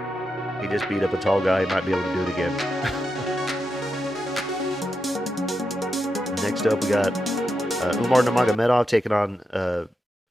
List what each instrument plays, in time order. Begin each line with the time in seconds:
Already playing: analog synth pad B2 B3 D#4 F4 C#5, grand piano A#4
0.04 supersaw synth F#4
0.15 supersaw synth F#4
0.26 supersaw synth F#5
0.37 supersaw synth F#4
0.48 supersaw synth F#4
0.59 supersaw synth D#5
0.70 supersaw synth F#4
0.82 supersaw synth F#4, clap
0.93 supersaw synth D#5
1.04 supersaw synth F#4
1.15 supersaw synth F#4
1.26 analog synth pad C#3 C#4 D#4 G#4 G#5, supersaw synth C#5, grand piano C#5
1.37 supersaw synth C#4
1.48 supersaw synth C#4
1.59 supersaw synth D#5
1.71 supersaw synth C#4, clap
1.82 supersaw synth C#4
1.93 grand piano A#4, supersaw synth C#5
2.04 supersaw synth C#4
2.15 supersaw synth C#4
2.26 supersaw synth D#5
2.38 supersaw synth C#4
2.49 supersaw synth C#4
2.59 grand piano F#4, supersaw synth D#5, clap
2.71 supersaw synth C#4
2.82 supersaw synth F5
2.93 supersaw synth C#4
3.04 supersaw synth F#5
3.15 supersaw synth C#4
3.26 supersaw synth C#4, grand piano F#4
3.37 supersaw synth C#5
3.48 supersaw synth C#4, clap
3.60 supersaw synth C#4
3.71 supersaw synth C#4
3.82 supersaw synth A#4
3.93 supersaw synth C#4, swell
4.04 supersaw synth C#4
4.15 supersaw synth G#4
4.26 supersaw synth C#4
4.37 supersaw synth C#4, clap
4.49 supersaw synth F#4
4.60 supersaw synth C#4
4.71 supersaw synth C#4
4.82 synth pluck F#3, analog synth pad F#3 C#4 G#4 A#4 F#5, supersaw synth F#4 A#4, digital synth lead A#4, closed hi-hat, riser
4.93 digital synth lead C#4, supersaw synth C#4, synth pluck F#4, closed hi-hat
5.04 digital synth lead C#4, synth pluck C#4, supersaw synth C#4, open hi-hat
5.15 synth pluck G#3, supersaw synth F#4 A#4, digital synth lead A#4, closed hi-hat
5.26 synth pluck G#3, digital synth lead C#4, supersaw synth C#4, closed hi-hat
5.37 synth pluck F#3, digital synth lead C#4, supersaw synth C#4, closed hi-hat
5.48 synth pluck C#4, supersaw synth F#4 A#4, digital synth lead A#4, open hi-hat
5.59 synth pluck A#3, digital synth lead C#4, supersaw synth C#4, closed hi-hat
5.70 synth pluck F#3, digital synth lead C#4, supersaw synth C#4, closed hi-hat
5.82 synth pluck F#4, supersaw synth F#4 A#4, digital synth lead A#4, closed hi-hat
5.93 synth pluck C#4, supersaw synth C#4, digital synth lead C#4, open hi-hat
6.04 supersaw synth C#4, digital synth lead C#4, synth pluck A#4, closed hi-hat
6.15 synth pluck G#3, supersaw synth G#4 B4, digital synth lead B4, closed hi-hat
6.26 synth pluck F#3, supersaw synth C#4, digital synth lead C#4, closed hi-hat
6.37 synth pluck A#3, supersaw synth A#4 C#5, digital synth lead C#5, open hi-hat
6.48 synth pluck A#3, supersaw synth C#4, digital synth lead C#4, closed hi-hat
6.59 synth pluck G#3, supersaw synth F#4 D#5, digital synth lead D#5, closed hi-hat
6.71 digital synth lead C#4, supersaw synth C#4, synth pluck F#4, closed hi-hat
6.82 synth pluck G#3, supersaw synth C#4, digital synth lead C#4, open hi-hat
6.93 synth pluck C#4, supersaw synth F#4 A#4, digital synth lead A#4, closed hi-hat
7.04 synth pluck A#3, digital synth lead C#4, supersaw synth C#4, closed hi-hat
7.15 synth pluck F#3, digital synth lead C#4, supersaw synth C#4, closed hi-hat
7.26 synth pluck A#3, digital synth lead C#4, supersaw synth C#4, open hi-hat
7.37 synth pluck A#3, supersaw synth F#4 A#4, digital synth lead A#4, closed hi-hat
7.48 synth pluck G#3, digital synth lead C#4, supersaw synth C#4, closed hi-hat
7.59 digital synth lead C#4, supersaw synth C#4, synth pluck F#4, closed hi-hat
7.70 supersaw synth F#4 A#4, digital synth lead A#4, synth pluck A#4, open hi-hat
7.82 digital synth lead C#4, supersaw synth C#4, synth pluck F#4, closed hi-hat
7.93 synth pluck G#3, digital synth lead C#4, supersaw synth C#4, closed hi-hat
8.04 synth pluck F#3, supersaw synth F#4 A#4, digital synth lead A#4, closed hi-hat
8.15 synth pluck A#3, digital synth lead C#4, supersaw synth C#4, open hi-hat
8.26 synth pluck A#3, digital synth lead C#4, supersaw synth C#4, closed hi-hat
8.37 synth pluck F#3, supersaw synth A#4 C#5, digital synth lead C#5, closed hi-hat
8.48 synth pluck F#4, digital synth lead F#4, supersaw synth F#4, closed hi-hat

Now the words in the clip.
He just beat up a tall guy. He might be able to do it again. Next up, we got uh, Umar Nurmagomedov taking on uh,